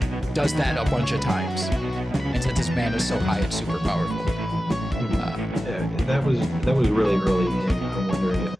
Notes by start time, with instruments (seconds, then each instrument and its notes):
0.02 fingered electric bass B1, overdriven electric guitar B2, tonewheel organ F#3 B3 B4, kick, closed hi-hat
0.23 fingered electric bass B1, overdriven electric guitar B2, kick, closed hi-hat
0.33 snare
0.43 fingered electric bass D#2, overdriven electric guitar D#3, lead electric guitar B5, snare, closed hi-hat
0.59 lead electric guitar G#5
0.65 kick, closed hi-hat
0.76 lead electric guitar F#5
0.86 fingered electric bass C#2, overdriven electric guitar C#3, lead electric guitar E5, kick, closed hi-hat
1.03 lead electric guitar C#5, closed hi-hat
1.18 lead electric guitar B4
1.27 fingered electric bass F#2, overdriven electric guitar F#3, snare, closed hi-hat
1.33 lead electric guitar G#4
1.40 snare
1.48 lead electric guitar F#4, closed hi-hat
1.62 lead electric guitar E4, snare
1.71 fingered electric bass B1, overdriven electric guitar B2, kick, closed hi-hat
1.76 lead electric guitar F#4
1.93 closed hi-hat
2.14 fingered electric bass C#2, overdriven electric guitar C#3, snare, closed hi-hat
2.20 lead electric guitar B5
2.33 fingered electric bass B1, overdriven electric guitar B2, lead electric guitar A5, kick, closed hi-hat
2.44 lead electric guitar B5, kick
2.56 fingered electric bass E2, overdriven electric guitar E3, lead electric guitar A#5, kick, high tom
2.71 lead electric guitar A5
2.78 fingered electric bass B1, overdriven electric guitar B2, mid tom
2.86 lead electric guitar G5
2.99 lead electric guitar A5, snare
3.10 snare
3.16 lead electric guitar F#5
3.20 fingered electric bass F#2, overdriven electric guitar F#3, floor tom
3.32 snare
3.42 fingered electric bass A1, overdriven electric guitar A2 E3 A3, tonewheel organ A3 C#4 B4, kick, crash, shaker
3.62 overdriven electric guitar A2 E3, shaker
3.70 lead electric guitar C#5
3.85 fingered electric bass A1, overdriven electric guitar A2 E3, kick, snare, closed hi-hat, shaker
4.05 overdriven electric guitar A2 E3, shaker
4.11 lead electric guitar B4
4.18 snare
4.27 fingered electric bass A1, overdriven electric guitar A2 E3 A3, kick, closed hi-hat, shaker
4.47 overdriven electric guitar A2 E3, shaker
4.70 fingered electric bass A1, overdriven electric guitar A2 E3, lead electric guitar C#5, snare, closed hi-hat, shaker
4.91 overdriven electric guitar A2 E3, lead electric guitar E5, kick, shaker
5.11 fingered electric bass A1, overdriven electric guitar A2 E3, kick, closed hi-hat, shaker
5.33 fingered electric bass A1, overdriven electric guitar A2 E3 A3, shaker
5.55 fingered electric bass A1, overdriven electric guitar A2 E3, snare, closed hi-hat, shaker
5.78 fingered electric bass A1, overdriven electric guitar A2 E3, shaker
5.99 fingered electric bass A1, overdriven electric guitar A2 E3 A3, kick, closed hi-hat, shaker
6.20 fingered electric bass A1, overdriven electric guitar A2 E3, shaker
6.41 fingered electric bass E2, overdriven electric guitar A2 E3, snare, closed hi-hat, shaker
6.63 fingered electric bass A1, overdriven electric guitar A2 E3, kick, shaker
6.74 snare
6.83 fingered electric bass B1, overdriven electric guitar B2 F#3 B3, tonewheel organ F#3 D#4 B4, kick, closed hi-hat, shaker
7.05 overdriven electric guitar B2 F#3, lead electric guitar C#5, shaker
7.26 fingered electric bass B1, overdriven electric guitar B2 F#3, kick, snare, closed hi-hat, shaker
7.47 overdriven electric guitar B2 F#3, lead electric guitar B4, shaker
7.59 snare
7.68 fingered electric bass B1, overdriven electric guitar B2 F#3, lead electric guitar D#5, kick, closed hi-hat
7.72 overdriven electric guitar B3, shaker
7.92 overdriven electric guitar B2 F#3, shaker
8.10 fingered electric bass B1, lead electric guitar C#5, snare, closed hi-hat, shaker
8.15 overdriven electric guitar B2 F#3
8.31 lead electric guitar D#5, kick
8.35 overdriven electric guitar B2 F#3, shaker
8.46 snare